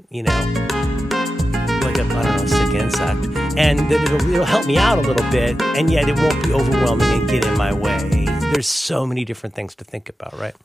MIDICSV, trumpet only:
0, 0, Header, 1, 2, 480
1, 0, Start_track
1, 0, Tempo, 560748
1, 231, Time_signature, 4, 2, 24, 8
1, 7345, End_track
2, 0, Start_track
2, 0, Title_t, "Trumpet"
2, 0, Program_c, 0, 56
2, 245, Note_on_c, 0, 65, 91
2, 345, Note_off_c, 0, 65, 0
2, 608, Note_on_c, 0, 68, 78
2, 701, Note_off_c, 0, 68, 0
2, 963, Note_on_c, 0, 72, 85
2, 1064, Note_off_c, 0, 72, 0
2, 1441, Note_on_c, 0, 70, 83
2, 1543, Note_off_c, 0, 70, 0
2, 1924, Note_on_c, 0, 68, 83
2, 2024, Note_off_c, 0, 68, 0
2, 2163, Note_on_c, 0, 68, 96
2, 2264, Note_off_c, 0, 68, 0
2, 2531, Note_on_c, 0, 68, 78
2, 2622, Note_off_c, 0, 68, 0
2, 2884, Note_on_c, 0, 70, 73
2, 2985, Note_off_c, 0, 70, 0
2, 3361, Note_on_c, 0, 70, 77
2, 3463, Note_off_c, 0, 70, 0
2, 3842, Note_on_c, 0, 72, 78
2, 3944, Note_off_c, 0, 72, 0
2, 4082, Note_on_c, 0, 65, 102
2, 4183, Note_off_c, 0, 65, 0
2, 4446, Note_on_c, 0, 68, 76
2, 4540, Note_off_c, 0, 68, 0
2, 4802, Note_on_c, 0, 72, 86
2, 4904, Note_off_c, 0, 72, 0
2, 5281, Note_on_c, 0, 70, 83
2, 5383, Note_off_c, 0, 70, 0
2, 5762, Note_on_c, 0, 68, 78
2, 5864, Note_off_c, 0, 68, 0
2, 6003, Note_on_c, 0, 68, 96
2, 6104, Note_off_c, 0, 68, 0
2, 6369, Note_on_c, 0, 68, 72
2, 6461, Note_off_c, 0, 68, 0
2, 6726, Note_on_c, 0, 70, 83
2, 6825, Note_off_c, 0, 70, 0
2, 7205, Note_on_c, 0, 70, 67
2, 7305, Note_off_c, 0, 70, 0
2, 7345, End_track
0, 0, End_of_file